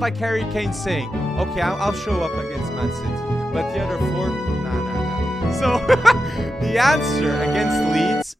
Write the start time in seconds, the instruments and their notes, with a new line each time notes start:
Already playing: harp G#2 C4, violin section C5
0.00 harp D#4
0.16 harp G#4
0.32 harp C5
0.38 double bass section G#1, cello section G#2, viola section D#4, violin section G#4
0.48 harp G#4
0.62 double bass section A1, cello section A2, harp A2, viola section C#4, violin section F#4 E5 G5, trumpet section G4, flute G5
0.81 harp A3
0.87 double bass section A1, cello section A2, viola section C#4, violin section G4 A5, trumpet section A4, flute A5
0.98 harp C#4 G4, trumpet section B4, flute B5, violin section B5
1.12 cello section D2, double bass section D2, harp D3, trombone section D3 F#3, french horn section A3 F#4, viola section D4 F#4, trumpet section A4, clarinet D5, flute A5, violin section A5
1.30 harp A3
1.37 double bass section D2, cello section D2, viola section D4 F#4
1.47 harp D4
1.60 cello section D2, double bass section D2, viola section D4 F#4, harp F#4, clarinet B4, trumpet section D5, flute D6, violin section D6
1.79 harp A4
1.85 double bass section D2, cello section D2, viola section D4 F#4
1.95 harp D5
2.09 cello section D2, double bass section D2, viola section D4 F#4, clarinet A4, trumpet section C#5, harp F#5, flute C#6, violin section C#6
2.26 harp A4
2.33 double bass section D2, cello section D2, viola section D4 F#4
2.42 harp F#4
2.57 double bass section E1, cello section E2, trombone section B2 E3, harp E3, french horn section G#3 G#4, viola section B3 G#4, clarinet G#4, trumpet section B4, violin section B5, flute B5
2.74 harp G#3
2.81 double bass section E1, cello section E2, viola section B3 G#4
2.91 harp B3
3.04 double bass section E1, cello section E2, viola section B3 G#4, harp E4, trumpet section G#4, violin section G#5, flute G#5
3.23 harp G#4
3.28 double bass section E1, cello section E2, viola section B3 G#4
3.38 harp B4
3.52 double bass section E1, cello section E2, viola section B3 G#4, trumpet section G#4, clarinet C#5, harp E5, violin section G#5, flute G#5
3.69 harp G#4, trumpet section A4, flute A5, violin section A5
3.76 double bass section E1, cello section E2, viola section B3 G#4
3.84 harp E4, trumpet section B4, flute B5, violin section B5
4.00 cello section D2, double bass section D2, trombone section B2 F#3, timpani D3, harp D3, viola section B3 F#4, french horn section B3 F#4, clarinet B4
4.18 harp F#3
4.24 cello section D2, double bass section D2, viola section B3 F#4
4.33 harp B3
4.47 cello section D2, double bass section D2, viola section B3 F#4, harp F#4
4.64 harp B3
4.71 cello section D2, double bass section D2, viola section B3 F#4, trumpet section B4, flute B5, violin section B5
4.94 cello section D2, double bass section D2, viola section B3 F#4, clarinet F#5
5.12 harp F#4
5.18 double bass section D2, cello section D2, viola section B3 F#4
5.28 harp B3
5.41 double bass section E1, cello section E2, trombone section B2 G#3, harp E3, french horn section B3 E4, viola section B3 G#4, trumpet section C#5, clarinet E5, flute C#6, violin section C#6
5.58 harp G#3
5.64 double bass section E1, cello section E2, viola section B3 G#4
5.74 harp B3
5.88 double bass section E1, cello section E2, viola section B3 G#4, harp E4, trumpet section B4, clarinet B4, violin section B5, flute B5
6.06 harp G#4
6.12 double bass section E1, cello section E2, viola section B3 G#4
6.21 harp B4
6.36 double bass section E1, cello section E2, viola section B3 G#4, clarinet C#5, harp E5
6.52 harp G#4
6.60 double bass section E1, cello section E2, viola section B3 G#4
6.68 harp E4
6.84 double bass section D2, harp D3, trombone section D3 A3, cello section D3, timpani D3, french horn section A3 D4, viola section D4 A4, clarinet B4, trumpet section D5, flute D6, violin section D6
6.99 harp A3
7.16 harp D4
7.32 trombone section D3 A3, french horn section A3 D4, clarinet A4, trumpet section F#5, flute F#6, violin section F#6
7.65 harp D5
7.80 trombone section F#3, clarinet B4, harp A5
8.12 harp D4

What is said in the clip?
like Harry Kane saying, "Okay, I'll, I'll, show up against Man City," but the other 4 mm-hmm. nah, nah, nah. So the answer against Leeds